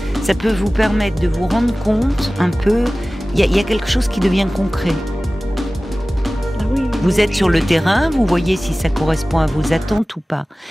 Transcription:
Already playing: wobble bass G1, analog synth pad G3 A#3 D4 A#4
0.15 snare, closed hi-hat, ride
0.24 snare
0.32 wobble bass G1, kick, closed hi-hat, ride
0.41 snare
0.49 snare, closed hi-hat, ride
0.58 snare, ride
0.66 kick, closed hi-hat, ride
0.75 snare
0.83 fm bass G1, snare, closed hi-hat, ride
0.92 brass ensemble G3 D4 A#4
1.00 brass ensemble G3 D4 A#4, closed hi-hat, open hi-hat
1.17 brass ensemble G3 D4 A#4, kick, closed hi-hat, ride
1.34 brass ensemble G3 D4 A#4, closed hi-hat, ride
1.43 ride
1.51 snare, closed hi-hat, ride
1.59 snare
1.68 closed hi-hat, ride
1.76 snare
1.85 closed hi-hat, ride
1.93 snare
2.02 kick, closed hi-hat, ride
2.10 snare
2.19 fm bass G2, snare, closed hi-hat, ride
2.27 snare
2.36 brass ensemble G3 D4 A#4, snare, closed hi-hat, ride
2.53 wobble bass G1, brass ensemble G3 D4 A#4, analog synth pad F4, kick, closed hi-hat, ride
2.70 brass ensemble G3 D4 A#4, closed hi-hat, ride
2.87 snare, closed hi-hat, ride
2.95 snare
3.04 wobble bass G1, kick, closed hi-hat, ride
3.12 snare
3.21 snare, closed hi-hat, ride
3.29 snare, ride
3.37 kick, closed hi-hat, ride
3.46 snare
3.54 wobble bass G1, snare, closed hi-hat, ride
3.63 brass ensemble G3 D4 A#4
3.71 brass ensemble G3 D4 A#4, closed hi-hat, open hi-hat
3.88 brass ensemble G3 D4 A#4, kick, closed hi-hat, ride
4.05 brass ensemble G3 D4 A#4, closed hi-hat, ride
4.14 ride
4.22 snare, closed hi-hat, ride
4.31 snare
4.39 closed hi-hat, ride
4.48 snare
4.56 closed hi-hat, ride
4.65 snare
4.73 brass ensemble G3 D4 A#4, kick, closed hi-hat, ride
4.82 snare
4.90 wobble bass G1, snare, closed hi-hat, ride
4.99 snare
5.07 snare, closed hi-hat, ride
5.24 wobble bass G1, brass ensemble G3 D4 A#4, analog synth pad A#4, kick, closed hi-hat, ride
5.41 brass ensemble G3 D4 A#4, closed hi-hat, ride
5.58 snare, closed hi-hat, ride
5.66 snare
5.75 wobble bass G1, kick, closed hi-hat, ride
5.83 snare
5.92 snare, closed hi-hat, ride
6.00 snare, ride
6.09 kick, closed hi-hat, ride
6.17 snare
6.26 fm bass G1, snare, closed hi-hat, ride
6.34 brass ensemble G3 D4 A#4
6.43 brass ensemble G3 D4 A#4, closed hi-hat, open hi-hat
6.59 brass ensemble G3 D4 A#4, kick, closed hi-hat, ride
6.76 brass ensemble G3 D4 A#4, closed hi-hat, ride
6.85 ride
6.93 snare, closed hi-hat, ride
7.02 snare
7.10 closed hi-hat, ride
7.19 snare
7.27 closed hi-hat, ride
7.36 snare
7.44 kick, closed hi-hat, ride
7.53 snare
7.61 fm bass G2, snare, closed hi-hat, ride
7.70 brass ensemble G3 D4 A#4, snare
7.78 brass ensemble G3 D4 A#4, snare, closed hi-hat, ride
7.95 wobble bass G1, brass ensemble G3 D4 A#4, analog synth pad F4, kick, closed hi-hat, ride
8.12 brass ensemble G3 D4 A#4, closed hi-hat, ride
8.29 snare, closed hi-hat, ride
8.37 snare
8.46 wobble bass G1, kick, closed hi-hat, ride
8.54 snare
8.63 snare, closed hi-hat, ride
8.71 snare, ride
8.80 kick, closed hi-hat, ride
8.88 snare
8.97 fm bass G1, snare, closed hi-hat, ride
9.05 brass ensemble G3 D4 A#4
9.14 brass ensemble G3 D4 A#4, closed hi-hat, open hi-hat
9.31 brass ensemble G3 D4 A#4, kick, closed hi-hat, ride, noise sweep
9.48 snare, closed hi-hat, ride
9.65 snare, closed hi-hat, ride
9.73 snare, ride
9.82 closed hi-hat
9.90 snare, ride

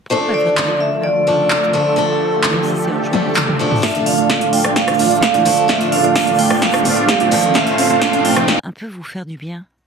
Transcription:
0.10 supersaw synth D3 F3 A3 F4 A4, steel-string acoustic guitar F3 A3 D4 A4, vibraphone C5
0.34 vibraphone D5
0.57 clap
0.80 vibraphone E5
1.03 vibraphone D5
1.27 steel-string acoustic guitar F3 A3 D4 A4
1.50 vibraphone D5, clap
1.73 steel-string acoustic guitar F3 A3 D4 A4
1.96 steel-string acoustic guitar F3 A3 D4 A4, supersaw synth G4, vibraphone A4
2.44 clap
3.13 steel-string acoustic guitar F3 A3 D4 A4, high tom
3.36 clap, mid tom
3.48 mid tom
3.59 steel-string acoustic guitar F3 A3 D4 A4
3.71 mid tom
3.82 supersaw synth D3 F3 A3 D4 F4 A4 D5 F5, steel-string acoustic guitar F3 A3 A4, vibraphone E5, kick, snare, closed hi-hat, riser
3.95 closed hi-hat
4.06 vibraphone F5, open hi-hat
4.18 supersaw synth A3 D4 F4 D5 F5, closed hi-hat
4.30 kick, snare, closed hi-hat
4.41 closed hi-hat
4.53 vibraphone G5, open hi-hat
4.64 supersaw synth A3 D4 F4 D5 G5, cross-stick, closed hi-hat
4.76 vibraphone F5, kick, snare, closed hi-hat
4.88 cross-stick, closed hi-hat
4.99 steel-string acoustic guitar F3 A3 D4 A4, supersaw synth A3 D4 F4 D5 F5, open hi-hat
5.11 closed hi-hat
5.22 vibraphone F5, kick, snare, closed hi-hat
5.34 supersaw synth A3 D4 F4 D5 G5, closed hi-hat
5.45 steel-string acoustic guitar F3 A3 D4 A4, open hi-hat
5.57 closed hi-hat
5.68 steel-string acoustic guitar F3 A3 A4, supersaw synth A3 D4 F4 D5 F5, vibraphone E5, kick, snare, closed hi-hat
5.81 closed hi-hat
5.92 vibraphone F5, open hi-hat
6.04 supersaw synth A3 D4 F4 D5 F5, closed hi-hat
6.16 kick, snare, closed hi-hat
6.27 closed hi-hat
6.39 vibraphone G5, open hi-hat
6.50 supersaw synth A3 D4 F4 D5 G5, cross-stick, closed hi-hat
6.62 vibraphone F5, kick, snare, closed hi-hat
6.74 cross-stick, closed hi-hat
6.85 steel-string acoustic guitar F3 A3 D4 A4, supersaw synth A3 D4 F4 D5 F5, open hi-hat
6.97 closed hi-hat
7.08 vibraphone F5, kick, snare, closed hi-hat
7.20 supersaw synth A3 D4 F4 D5 G5, closed hi-hat
7.31 steel-string acoustic guitar F3 A3 D4 A4, open hi-hat
7.43 closed hi-hat
7.54 supersaw synth C3 A3 C4 F4 A4 C5 F5, steel-string acoustic guitar F3 A3 C4 A4, vibraphone E5, kick, snare, closed hi-hat
7.67 closed hi-hat
7.78 vibraphone F5, open hi-hat
7.90 supersaw synth A3 C4 F4 C5 F5, closed hi-hat
8.02 kick, snare, closed hi-hat
8.13 closed hi-hat
8.25 vibraphone G5, open hi-hat
8.36 supersaw synth A3 C4 F4 C5 G5, cross-stick, closed hi-hat
8.48 vibraphone F5, kick, snare, closed hi-hat

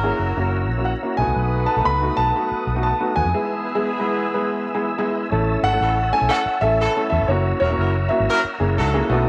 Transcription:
Already playing: fingered electric bass G#1, horn section F#3 E4 A#4, tonewheel organ C#5 F#5 A#5 E6, grand piano F#5
0.03 upright piano A#3 C#4 E4 G#4
0.19 fingered electric bass F#1
0.37 fingered electric bass F#1, upright piano A#3 C#4 E4 F#4
0.69 fingered electric bass A#1
0.78 upright piano A#3 C#4 E4 F#4
0.85 grand piano F#5
1.03 upright piano A#3 C#4 E4 F#4
1.17 fingered electric bass B1, horn section F#3 D#4 B4, upright piano A3 B3 D#4 F#4, tonewheel organ A4 B4 F#5 D#6, grand piano G#5
1.27 fingered electric bass C2
1.36 fingered electric bass B1
1.66 grand piano A5
1.76 fingered electric bass B1, upright piano A3 B3 D#4 A4
1.85 fingered electric bass C#2, grand piano B5
2.02 upright piano A3 B3 D#4 F#4
2.17 fingered electric bass B1, grand piano A5
2.35 upright piano A3 B3 D#4 F#4
2.51 muted fingered electric bass stroke
2.67 fingered electric bass B1
2.76 upright piano A3 B3 D#4 F#4
2.83 grand piano A5
3.00 upright piano A3 B3 D#4 F#4
3.16 fingered electric bass D#2, grand piano G#5
3.25 fingered electric bass F2
3.34 horn section E3 B3 G#4, upright piano G#3 B3 E4 G#4, tonewheel organ E5 G#5 E6
3.75 upright piano G#3 B3 E4 G#4
4.00 upright piano G#3 B3 E4 B4
4.34 upright piano G#3 B3 E4 B4
4.74 upright piano G#3 B3 E4 G#4
4.98 upright piano G#3 B3 E4 G#4
5.31 fingered electric bass A1, upright piano A3 C#4 E4 A4, tonewheel organ C#5 E5 A5 E6
5.63 fingered electric bass G#1, horn section E3 C#4 A4, grand piano F#5
5.73 upright piano A3 C#4 E4 A4
5.81 fingered electric bass A1, horn section E3 C#4 A4
6.13 upright piano A3 C#4 E4 A4, grand piano G#5
6.21 fingered electric bass B1
6.29 horn section E3 C#4 A4, grand piano F#5
6.46 muted fingered electric bass stroke
6.61 fingered electric bass A1, upright piano A3 C#4 E4 A4, grand piano E5
6.80 horn section E3 C#4 A4
6.97 upright piano A3 C#4 E4 A4
7.10 fingered electric bass E2, grand piano E5
7.20 fingered electric bass G1
7.28 fingered electric bass F#1, upright piano A#3 C#4 E4 F#4, grand piano C#5, tonewheel organ F#5 A#5
7.60 fingered electric bass E1, horn section F#3 E4 A#4, grand piano C#5
7.70 upright piano A#3 C#4 E4 F#4
7.78 fingered electric bass F#1, horn section F#3 E4 A#4
8.09 upright piano A#3 C#4 E4 F#4, grand piano E5
8.20 fingered electric bass G#1
8.29 horn section F#3 E4 A#4
8.44 muted fingered electric bass stroke
8.60 fingered electric bass F#1, upright piano A#3 C#4 E4 G#4
8.77 fingered electric bass C#2, horn section F#3 D#4 A4
8.94 upright piano A#3 C#4 E4 G#4
9.09 fingered electric bass B1, upright piano A3 B3 D4 F#4, tonewheel organ B4 A5 D#6
9.16 upright piano D#4

